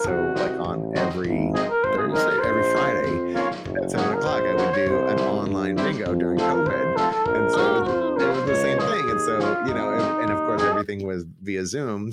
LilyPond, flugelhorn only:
\new Staff \with { instrumentName = "Flugelhorn" } { \time 2/4 \key bes \minor \tempo 4 = 100 ges'4 r4 | r8 aes'16 bes'16 c''16 aes'16 bes'8 | c''4. r8 | r8 aes'16 bes'16 c''8. des''16 |
c''4 r4 | r8 a'16 bes'16 c''8 a'16 a'16 | bes'4 c''8 bes'16 c''16 | \key des \major des''8 aes'4 f'8 |
ees'4. aes'16 ees''16 | }